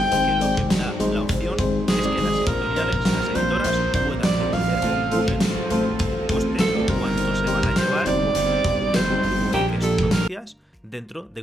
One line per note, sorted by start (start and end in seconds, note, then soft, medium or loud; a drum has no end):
0.00 0.14 G3 medium
0.00 0.11 C4 medium
0.00 0.12 D#4 medium
0.00 0.14 G4 medium
0.00 0.14 A4 medium
0.00 0.12 C5 medium
0.00 0.67 G5 loud
0.11 0.83 G#1 loud
0.11 0.35 G#3 medium
0.11 0.35 C4 medium
0.11 0.35 D#4 medium
0.11 0.36 G#4 medium
0.11 0.36 C5 medium
0.11 closed hi-hat loud
0.41 0.88 G#3 medium
0.41 0.88 C4 medium
0.41 0.89 D#4 medium
0.41 0.89 G#4 medium
0.41 0.89 D5 medium
0.41 closed hi-hat medium
0.57 kick medium
0.70 snare loud
0.70 closed hi-hat medium
0.70 tambourine medium
0.99 1.21 G#1 loud
0.99 1.47 G#3 medium
0.99 1.47 C4 medium
0.99 1.47 D#4 medium
0.99 1.47 G#4 medium
0.99 1.48 C5 loud
0.99 closed hi-hat medium
1.29 1.50 G#1 loud
1.29 kick loud
1.29 closed hi-hat loud
1.58 1.80 G#1 loud
1.58 1.94 G#3 medium
1.58 1.94 C4 medium
1.58 1.94 D#4 medium
1.58 1.94 G#4 medium
1.58 1.94 C5 loud
1.58 kick loud
1.58 closed hi-hat medium
1.88 2.09 G#1 medium
1.88 2.43 G#4 medium
1.88 snare loud
1.88 closed hi-hat medium
1.88 tambourine medium
2.04 2.38 G#3 medium
2.04 2.38 C4 medium
2.04 2.38 D#4 medium
2.04 2.39 G#4 medium
2.04 2.39 D5 medium
2.17 2.39 G#1 loud
2.17 open hi-hat medium
2.46 3.18 A#1 loud
2.46 3.04 A#2 medium
2.46 3.06 F3 medium
2.46 3.06 A#3 loud
2.46 2.70 C4 medium
2.46 2.70 D4 medium
2.46 2.70 F4 medium
2.46 2.71 A#4 medium
2.46 3.37 A#4 loud
2.46 2.71 C5 medium
2.46 kick loud
2.46 closed hi-hat loud
2.76 3.24 C4 medium
2.76 3.24 D4 medium
2.76 3.24 F4 medium
2.76 3.24 A#4 medium
2.76 3.24 C5 medium
2.76 closed hi-hat medium
2.92 kick medium
3.05 3.62 A#2 medium
3.05 3.65 F3 medium
3.05 3.65 A#3 medium
3.05 snare loud
3.05 closed hi-hat medium
3.05 tambourine medium
3.35 3.56 A#1 loud
3.35 3.82 C4 medium
3.35 3.82 D4 medium
3.35 3.83 F4 medium
3.35 3.83 A#4 medium
3.35 3.83 C5 medium
3.35 3.94 C5 loud
3.35 closed hi-hat medium
3.63 3.86 A#1 loud
3.63 4.82 A#2 medium
3.63 4.81 F3 medium
3.63 4.82 A#3 loud
3.63 closed hi-hat loud
3.93 4.15 A#1 loud
3.93 4.29 C4 medium
3.93 4.29 D4 medium
3.93 4.29 F4 medium
3.93 4.29 A#4 medium
3.93 4.08 C5 medium
3.93 4.29 D5 medium
3.93 kick loud
3.93 closed hi-hat medium
4.23 4.44 A#1 loud
4.23 4.55 D5 loud
4.23 snare loud
4.23 closed hi-hat medium
4.23 tambourine medium
4.39 4.73 C4 medium
4.39 4.74 D4 medium
4.39 4.74 F4 medium
4.39 4.74 A#4 medium
4.39 4.74 C5 medium
4.53 4.74 A#1 loud
4.53 5.41 F5 loud
4.53 open hi-hat medium
4.81 5.53 A1 loud
4.81 5.39 F3 medium
4.81 5.06 A3 medium
4.81 5.06 C4 medium
4.81 5.41 C4 medium
4.81 5.06 F4 medium
4.81 5.42 F4 medium
4.81 5.06 A4 medium
4.81 5.06 C5 medium
4.81 closed hi-hat loud
5.11 5.59 A3 medium
5.11 5.59 C4 medium
5.11 5.59 F4 medium
5.11 5.59 A4 medium
5.11 5.59 C5 medium
5.11 closed hi-hat medium
5.28 kick medium
5.40 5.98 F3 medium
5.40 6.00 C4 medium
5.40 6.00 F4 medium
5.40 snare loud
5.40 closed hi-hat medium
5.40 tambourine medium
5.70 5.92 A1 loud
5.70 6.18 A3 loud
5.70 6.18 C4 medium
5.70 6.18 F4 medium
5.70 6.18 A4 medium
5.70 6.18 C5 loud
5.70 closed hi-hat medium
5.99 6.21 A1 loud
5.99 6.56 F3 medium
5.99 6.59 C4 loud
5.99 6.59 F4 loud
5.99 kick loud
5.99 closed hi-hat loud
6.29 6.50 A1 loud
6.29 6.64 A3 loud
6.29 6.65 C4 medium
6.29 6.65 F4 medium
6.29 6.65 A4 medium
6.29 6.65 C5 loud
6.29 kick loud
6.29 closed hi-hat medium
6.58 6.80 A1 loud
6.58 6.88 F3 medium
6.58 6.85 C4 medium
6.58 6.89 F4 medium
6.58 6.87 A4 loud
6.58 snare loud
6.58 closed hi-hat medium
6.58 tambourine medium
6.74 6.88 A3 medium
6.74 6.87 C4 medium
6.74 6.88 F4 medium
6.74 6.88 A4 medium
6.74 6.88 D5 medium
6.87 7.63 G1 loud
6.87 8.33 C3 medium
6.87 7.36 G3 medium
6.87 8.35 G3 medium
6.87 8.34 C4 medium
6.87 7.36 C4 medium
6.87 6.95 D4 medium
6.87 7.36 G4 medium
6.87 7.79 A#4 loud
6.87 7.37 C5 medium
6.87 kick loud
6.87 open hi-hat medium
6.95 7.40 D#4 medium
7.18 closed hi-hat loud
7.46 7.94 G3 medium
7.46 7.94 C4 medium
7.46 7.95 D#4 medium
7.46 7.95 G4 medium
7.46 7.95 C5 loud
7.46 closed hi-hat medium
7.63 kick medium
7.76 8.08 C5 loud
7.76 snare loud
7.76 closed hi-hat medium
7.76 tambourine medium
8.05 8.27 G1 loud
8.05 8.53 G3 medium
8.05 8.53 C4 medium
8.05 8.53 D#4 medium
8.05 8.53 G4 medium
8.05 8.54 C5 medium
8.05 8.97 D5 loud
8.05 closed hi-hat medium
8.34 8.56 G1 loud
8.34 8.92 C3 medium
8.34 8.94 G3 medium
8.34 8.94 C4 medium
8.34 closed hi-hat loud
8.63 8.86 G1 loud
8.63 8.99 G3 medium
8.63 8.99 C4 medium
8.63 9.00 D#4 medium
8.63 9.00 G4 medium
8.63 9.00 C5 medium
8.63 kick loud
8.63 closed hi-hat medium
8.93 9.15 G1 medium
8.93 9.52 C3 medium
8.93 9.53 G3 medium
8.93 9.54 C4 medium
8.93 9.53 C5 loud
8.93 snare loud
8.93 closed hi-hat medium
8.93 tambourine medium
9.09 9.44 G3 medium
9.09 9.44 C4 medium
9.09 9.44 D#4 medium
9.09 9.44 G4 medium
9.09 9.45 C5 medium
9.23 9.45 G1 loud
9.23 open hi-hat medium
9.52 10.24 A#1 loud
9.52 10.10 A#2 medium
9.52 10.12 F3 medium
9.52 9.76 A#3 medium
9.52 10.13 A#3 medium
9.52 9.76 D4 medium
9.52 9.77 F4 medium
9.52 9.77 G4 medium
9.52 9.67 G4 loud
9.52 9.77 A#4 medium
9.52 closed hi-hat loud
9.81 10.28 A#3 medium
9.81 10.28 D4 medium
9.81 10.28 F4 medium
9.81 10.28 G4 medium
9.81 10.28 A4 medium
9.81 10.14 A4 medium
9.81 closed hi-hat medium
9.98 kick medium
10.11 10.28 A#2 medium
10.11 10.28 F3 medium
10.11 10.28 A#3 medium
10.11 10.28 A#4 loud
10.11 snare loud
10.11 closed hi-hat medium
10.11 tambourine medium